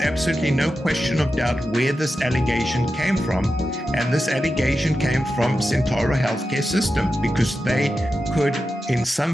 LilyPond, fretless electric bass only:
\new Staff \with { instrumentName = "Fretless electric bass" } { \clef bass \time 4/4 \key aes \dorian \tempo 4 = 106 ees,4 r8 bes,,8 r16 ees,16 ees,16 r4 r16 | ees,4 r8 bes,,8 r16 ees,16 r16 des,16 r4 | aes,,4 r8 aes,8 r16 aes,,16 aes,,16 r4 r16 | aes,,4 r8 aes,8 r16 aes,,16 aes,,16 r4 r16 | }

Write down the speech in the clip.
absolutely no question of doubt where this allegation came from. And this allegation came from Sentara Healthcare System because they could, in some